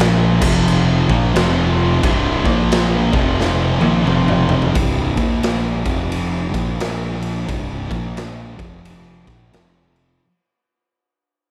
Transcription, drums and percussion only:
0.00 snare, crash
0.42 kick, crash
0.68 crash
1.10 kick
1.36 snare, crash
2.03 kick, crash
2.45 kick
2.72 snare, crash
3.13 kick
3.40 snare
3.81 high tom
4.07 mid tom
4.28 mid tom
4.49 floor tom
4.62 floor tom
4.75 kick, ride
5.17 kick, ride
5.43 snare, ride
5.85 kick, ride
6.12 ride
6.54 kick, snare, ride
6.80 snare, ride
7.22 ride
7.49 kick, ride
7.91 kick, ride
8.17 snare, ride
8.59 kick, ride
8.85 ride
9.27 kick, snare, ride
9.53 snare, ride
9.96 ride

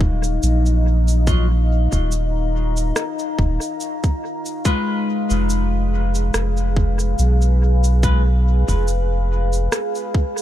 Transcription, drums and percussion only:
0.01 kick
0.24 cabasa
0.43 cabasa
0.66 cabasa
1.08 cabasa
1.27 kick, cabasa
1.92 kick, cabasa
2.12 cabasa
2.77 cabasa
2.96 cross-stick, cabasa
3.19 cabasa
3.38 kick
3.61 cabasa
3.81 cabasa
4.04 kick, cabasa
4.46 cabasa
4.65 kick, cabasa
5.30 cabasa
5.50 cabasa
6.15 cabasa
6.34 cross-stick, cabasa
6.57 cabasa
6.76 kick
6.99 cabasa
7.19 cabasa
7.42 cabasa
7.84 cabasa
8.03 kick, cabasa
8.68 kick, cabasa
8.88 cabasa
9.53 cabasa
9.72 cross-stick, cabasa
9.95 cabasa
10.14 kick
10.38 cabasa

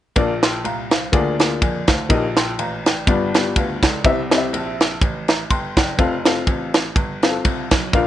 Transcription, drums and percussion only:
0.16 kick, ride bell
0.43 snare, ride bell
0.65 ride bell
0.91 snare, ride bell
1.13 kick, ride bell
1.40 snare, ride bell
1.62 kick, ride bell
1.88 kick, snare, ride bell
2.10 kick, ride bell
2.37 snare, ride bell
2.59 ride bell
2.86 snare, ride bell
3.07 kick, ride bell
3.34 snare, ride bell
3.56 kick, ride bell
3.83 kick, snare, ride bell
4.04 kick, ride bell
4.31 snare, ride bell
4.54 ride bell
4.81 snare, ride bell
5.01 kick, ride bell
5.28 snare, ride bell
5.50 kick, ride bell
5.77 kick, snare, ride bell
5.99 kick, ride bell
6.25 snare, ride bell
6.47 kick, ride bell
6.74 snare, ride bell
6.96 kick, ride bell
7.23 snare, ride bell
7.45 kick, ride bell
7.71 kick, snare, ride bell
7.93 kick, ride bell

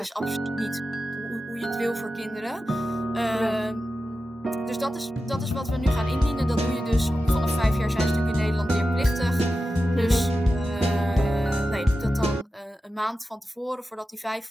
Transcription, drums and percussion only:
5.16 high tom
5.33 mid tom
5.51 mid tom
5.68 floor tom
5.86 kick, crash
6.22 kick, closed hi-hat
6.57 snare, closed hi-hat
6.92 kick, closed hi-hat
7.28 kick, closed hi-hat
7.46 snare
7.64 kick, closed hi-hat
7.99 snare, closed hi-hat
8.34 closed hi-hat
8.69 closed hi-hat
9.04 kick, closed hi-hat
9.39 snare, closed hi-hat
9.75 closed hi-hat
10.11 kick, closed hi-hat
10.28 snare
10.46 kick, closed hi-hat
10.64 closed hi-hat
10.81 snare, closed hi-hat
11.17 kick, closed hi-hat
11.52 closed hi-hat
11.87 kick, closed hi-hat
12.23 snare, closed hi-hat

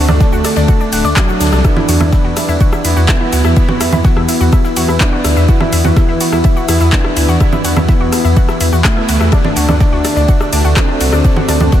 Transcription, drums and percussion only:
0.09 cross-stick, low conga, shaker
0.20 kick, snare, ride, shaker
0.33 shaker
0.44 cross-stick, snare, open hi-hat, ride, shaker
0.56 snare, ride, shaker
0.68 kick, ride, shaker
0.81 shaker
0.92 open hi-hat, ride, shaker
1.05 shaker
1.17 kick, cross-stick, clap, ride, shaker
1.29 shaker
1.40 snare, open hi-hat, ride, shaker
1.46 snare, ride
1.52 cross-stick, snare, ride, shaker
1.58 snare, ride
1.64 kick, cross-stick, ride, shaker
1.77 snare, low conga
1.89 open hi-hat, ride, shaker
2.01 cross-stick, low conga, shaker
2.13 kick, snare, ride, shaker
2.24 snare
2.37 cross-stick, snare, open hi-hat, ride, shaker
2.49 shaker
2.61 kick, ride, shaker
2.73 cross-stick, shaker
2.84 open hi-hat, ride, shaker
2.97 shaker
3.07 kick, cross-stick, snare, clap, ride, shaker
3.33 open hi-hat, ride, shaker
3.45 cross-stick, shaker
3.56 kick, ride, shaker
3.69 low conga
3.81 cross-stick, open hi-hat, ride, shaker
3.93 low conga, shaker
4.04 kick, snare, ride, shaker
4.17 cross-stick
4.28 open hi-hat, ride, shaker
4.41 shaker
4.53 kick, cross-stick, ride, shaker
4.64 snare, shaker
4.76 open hi-hat, ride, shaker
4.89 cross-stick, shaker
5.01 kick, snare, clap, shaker
5.24 cross-stick, open hi-hat, ride, shaker
5.37 shaker
5.49 kick, ride, shaker
5.61 cross-stick, snare, low conga
5.73 open hi-hat, ride, shaker
5.85 low conga, shaker
5.97 kick, cross-stick, snare, ride, shaker
6.09 snare
6.20 open hi-hat, ride, shaker
6.33 cross-stick, shaker
6.44 kick, ride, shaker
6.57 shaker
6.68 cross-stick, open hi-hat, ride, shaker
6.81 shaker
6.92 kick, snare, clap, ride, shaker
7.05 cross-stick
7.17 open hi-hat, ride, shaker
7.29 shaker
7.40 kick, cross-stick, ride, shaker
7.53 low conga, shaker
7.64 open hi-hat, ride, shaker
7.77 cross-stick, low conga, shaker
7.88 kick, snare, ride, shaker
8.13 cross-stick, open hi-hat, ride, shaker
8.25 shaker
8.37 kick, ride, shaker
8.49 cross-stick, snare, shaker
8.61 open hi-hat, ride, shaker
8.73 shaker
8.85 kick, cross-stick, snare, clap, ride, shaker
9.09 open hi-hat, ride, shaker
9.21 cross-stick, shaker
9.32 kick, cross-stick, ride, shaker
9.44 snare, low conga
9.56 open hi-hat, ride, shaker
9.69 cross-stick, low conga, shaker
9.81 kick, snare, ride, shaker
9.93 snare
10.04 cross-stick, snare, open hi-hat, ride, shaker
10.17 shaker
10.28 kick, ride, shaker
10.41 cross-stick, shaker
10.53 open hi-hat, ride, shaker
10.65 shaker
10.76 kick, cross-stick, snare, clap, shaker
11.01 open hi-hat, ride, shaker
11.13 cross-stick, shaker
11.25 kick, ride, shaker
11.37 low conga
11.49 cross-stick, open hi-hat, ride, shaker
11.61 low conga, shaker
11.72 kick, snare, ride, shaker

